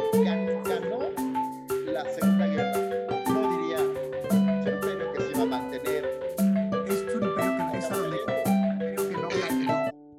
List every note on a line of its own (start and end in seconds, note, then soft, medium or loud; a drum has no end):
0.00 0.13 A4 medium
0.00 0.31 C5 medium
0.04 shaker soft
0.13 0.48 G3 medium
0.13 0.73 B4 medium
0.13 shaker medium
0.30 0.83 E5 medium
0.47 0.81 B4 medium
0.65 0.99 G4 medium
0.65 shaker medium
0.73 0.96 A4 medium
0.82 1.35 B4 medium
1.00 1.35 G4 medium
1.17 1.52 C4 medium
1.17 shaker medium
1.34 1.87 A5 medium
1.34 shaker soft
1.43 shaker soft
1.52 shaker soft
1.69 2.04 G4 medium
1.69 shaker medium
1.87 2.04 C5 medium
1.94 shaker soft
2.05 2.39 C5 medium
2.12 shaker soft
2.21 2.56 G3 medium
2.21 2.55 D5 medium
2.21 shaker medium
2.39 2.91 D5 medium
2.57 2.90 B4 medium
2.57 3.10 F5 loud
2.73 3.07 G4 medium
2.73 shaker medium
2.91 3.43 B4 medium
2.91 shaker soft
3.09 3.43 G4 medium
3.09 3.26 G5 loud
3.25 3.61 C4 medium
3.25 4.10 G4 medium
3.25 shaker medium
3.43 3.96 A5 medium
3.43 shaker soft
3.51 shaker soft
3.77 4.13 G4 medium
3.77 shaker medium
3.86 shaker soft
3.94 4.11 C5 medium
3.94 shaker soft
4.03 shaker soft
4.13 4.47 C5 medium
4.21 4.31 C5 medium
4.21 shaker soft
4.30 4.65 G3 medium
4.30 4.67 B4 loud
4.30 shaker medium
4.48 5.00 E5 medium
4.66 4.99 B4 medium
4.66 5.14 D5 medium
4.82 5.16 G4 medium
4.82 shaker medium
5.00 5.52 B4 medium
5.17 5.52 G4 medium
5.17 5.36 C5 medium
5.34 5.69 C4 medium
5.34 5.95 B4 medium
5.34 shaker medium
5.52 6.04 A5 medium
5.52 shaker soft
5.60 shaker soft
5.69 shaker soft
5.78 shaker soft
5.86 6.21 G4 medium
5.86 shaker medium
5.95 6.18 A4 medium
5.95 shaker soft
6.04 6.20 C5 medium
6.12 shaker soft
6.21 6.56 C5 medium
6.29 shaker soft
6.38 6.73 G3 medium
6.38 shaker medium
6.56 7.08 E5 medium
6.72 7.06 B4 medium
6.72 6.77 D5 medium
6.89 7.23 G4 medium
6.89 7.21 E5 medium
6.89 shaker medium
7.07 7.59 B4 medium
7.22 7.59 G4 medium
7.22 7.38 D5 medium
7.39 7.77 C4 medium
7.39 7.56 E5 medium
7.39 shaker medium
7.59 8.11 A5 medium
7.59 shaker soft
7.67 shaker soft
7.73 7.93 C5 medium
7.85 shaker soft
7.91 8.29 G4 medium
7.91 8.27 D5 medium
7.91 shaker medium
8.12 8.27 C5 medium
8.19 shaker soft
8.28 8.63 C5 medium
8.28 8.44 E5 medium
8.37 shaker soft
8.45 8.80 G3 medium
8.45 8.62 G5 loud
8.45 shaker medium
8.63 9.15 E5 medium
8.80 9.32 B4 medium
8.98 9.31 G4 medium
8.98 shaker medium
9.14 9.34 B4 medium
9.14 9.67 B5 medium
9.32 9.67 G4 medium
9.36 9.70 C5 medium
9.49 9.84 C4 medium
9.49 shaker medium
9.66 9.86 E5 medium
9.66 9.91 A5 medium
9.66 shaker soft
9.84 9.91 D5 medium
9.84 shaker soft